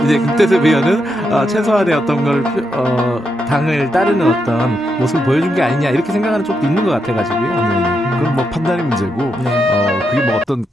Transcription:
Already playing: A#2 A#3
0.00 A#3 F4
0.13 A#3 F4
0.28 A#3 F4
0.54 A#3 F4
0.69 A#3 F4
0.82 A#3 F4
1.06 G#3 A#3
1.10 F4
1.24 A#3 F4
1.37 A#2 A#3 F4
1.64 A#3 F4
1.77 A#3 F4
1.90 A#3 F4
2.18 A#3 F4
2.32 A#3 F4
2.45 A#3 F4
2.73 A#3 F4
2.85 A#3 F4
2.98 A#3 F4
3.25 A#3 F4
3.39 A#3 F4
3.51 A#3 F4
3.80 A#3 F4
3.93 A#3 F4
3.98 F4
4.06 A#3 D#4 F4
4.21 F4
4.33 A#3 F4
4.47 A#3 D#4 F4
4.60 A#3 F4
4.87 A#3 F4
5.01 A#3 F4
5.15 A#3 C#4 F4
5.42 A#3 F4
5.56 A#3 F4
5.69 A#2 A#3 F4
5.96 A#3 D#4 F4
6.09 A#3 F4
6.23 A#3 F4
6.50 A#3 F4
6.64 A#3 F4
6.77 A#3 F4
7.03 A#3 F4
7.18 A#3 F4
7.30 A#3 F4
7.57 A#3 F4
7.70 A#3 F4
7.84 A#3 F4
8.12 A#3 F4
8.25 A#3 F4
8.38 A#3 F4
8.65 A#3 F4
8.79 A#3 F4
8.91 A#3 F4
9.19 A#3 F4
9.33 A#3 F4
9.46 A#3 F4 D#5
9.72 A#3 F4
9.86 A#3 F4 C#5
10.00 A#2 A#3 F4 D#5
10.16 C#5
10.28 A#3 F4 D#5

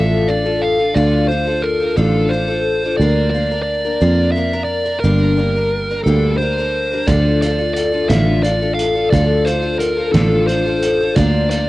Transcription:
Already playing: A1 D3 F3 D4 F4 A4 E5
0.28 F3 D4 F4 A4 D5
0.46 D4 F4 A4
0.62 F5
0.79 D4 F4 A4
0.94 D2 D3 F3 D4 F4 A4 D5
1.28 F3 D4 F4 C5
1.32 A4
1.47 D4 F4 A4
1.62 A#4
1.80 D4 F4 A4
1.97 A1 D3 F3 D4 F4 A4
2.29 F3 C5
2.33 D4 F4 A4
2.48 D4 F4 A4
2.84 D4 F4 A4
2.97 D2 D3 D5
3.01 F3 A#3 D4 A#4
3.30 D5
3.34 F3 A#3 D4 A#4
3.51 A#3 D4 A#4
3.63 D5
3.85 A#3 D4 A#4
4.01 F2 D3 F3 A#3 D4 A#4
4.32 E5
4.36 F3 A#3 D4 A#4
4.53 A#3 D4 A#4
4.64 D5
4.86 A#3 D4 A#4
5.00 G1 G2 A#4
5.04 D3 G3 A#3 D4 A#4
5.37 G3 A#3 D4 A#4
5.56 G3 A#3 D4 A#4
5.91 G3 A#3 D4 A#4
6.04 D2 G2 D3 G3 A4
6.08 A#3 D4
6.38 G3 C5
6.42 A#3 D4 A#4
6.58 G3 A#3 D4 A#4
6.92 G3 A#3 D4 A#4
7.07 D2 D3 F3 D4 F4 A4 D5, kick, closed hi-hat
7.42 F3 D4 F4 A4 D5, closed hi-hat
7.59 D4 F4 A4
7.74 D5, closed hi-hat
7.92 D4 F4 A4
8.09 A1 D3 F3 D4 F4 A4 E5, snare, closed hi-hat
8.43 F3 D4 F4 A4 D5, closed hi-hat
8.62 D4 F4 A4
8.74 F5
8.79 closed hi-hat
8.95 D4 F4 A4
9.10 D2 D3 F3 D4 F4 A4 D5, kick, closed hi-hat
9.45 F3 D4 F4 A4 C5, closed hi-hat
9.62 D4 F4 A4
9.79 A#4, closed hi-hat
9.97 D4 F4 A4
10.12 A1 D3 F3 D4 F4 A4, snare, closed hi-hat
10.47 F3 D4 F4 A4 C5, closed hi-hat
10.66 D4 F4 A4
10.83 closed hi-hat
11.01 D4 F4 A4
11.15 D2 D3 F3 A#3 D4 A#4 D5, kick, closed hi-hat
11.50 F3 A#3 D4 A#4 D5, closed hi-hat

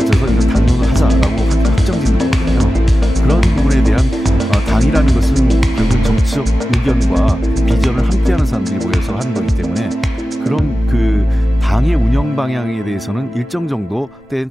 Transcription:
Already playing: A2 A3 C4 E4 E5
0.00 E4
0.13 finger snap, kick, mid tom, open hi-hat, shaker
0.27 A1 A3, open hi-hat, shaker
0.41 shaker
0.55 A1 A3, shaker
0.68 kick, open hi-hat, shaker
0.82 C4, open hi-hat, shaker
0.95 A1, mid tom, shaker
1.09 C4, open hi-hat, shaker
1.23 finger snap, kick, open hi-hat, shaker
1.37 A1 E4, open hi-hat, shaker
1.51 shaker
1.65 A3, open hi-hat, shaker
1.78 kick, mid tom, open hi-hat, shaker
1.93 A3, open hi-hat, shaker
2.05 A1, shaker
2.20 C4, open hi-hat, shaker
2.33 finger snap, kick, open hi-hat, shaker
2.47 A1 C4, open hi-hat, shaker
2.60 mid tom, shaker
2.75 A1 E4, shaker
2.88 kick, open hi-hat, shaker
3.02 A3, open hi-hat, shaker
3.15 A1, shaker
3.30 A3, open hi-hat, shaker
3.43 finger snap, kick, mid tom, open hi-hat, shaker
3.57 A1 C4, open hi-hat, shaker
3.71 shaker
3.85 C4, shaker
3.98 kick, open hi-hat, shaker
4.12 E4, open hi-hat, shaker
4.26 A1, mid tom, shaker
4.40 A3, open hi-hat, shaker
4.53 finger snap, kick, open hi-hat, shaker
4.67 A1 A3, open hi-hat, shaker
4.81 shaker
4.95 A1 C4, open hi-hat, shaker
5.08 kick, mid tom, open hi-hat, shaker
5.23 C4, open hi-hat, shaker
5.36 A1, shaker
5.50 E4, open hi-hat, shaker
5.63 finger snap, kick, open hi-hat, shaker
5.78 E1 A3, open hi-hat, shaker
5.91 mid tom, shaker
6.05 A3, open hi-hat, shaker
6.18 kick, shaker
6.33 A3, shaker
6.45 A1, shaker
6.60 A3, shaker
6.73 finger snap, kick, shaker
6.88 A1 C4, shaker
7.01 E5, shaker
7.15 A1 C4, shaker
7.28 kick, shaker
7.42 E4, shaker
7.56 A1, shaker
7.70 A3, shaker
7.83 finger snap, kick, shaker
7.98 A1 A3, shaker
8.11 shaker
8.26 C4, shaker
8.38 kick, shaker
8.53 C4, shaker
8.66 shaker
8.81 E4, shaker
8.93 finger snap, kick, shaker
9.08 A3, shaker
9.21 shaker
9.36 A3, shaker
9.49 kick, shaker
9.63 C4, shaker
9.76 shaker
9.91 C4, shaker
10.04 finger snap, kick, shaker
10.18 E4, shaker
10.31 shaker
10.46 A3, shaker
10.59 A1 A2 A3, kick
10.68 A3
10.77 C4
10.84 E4
10.92 E5

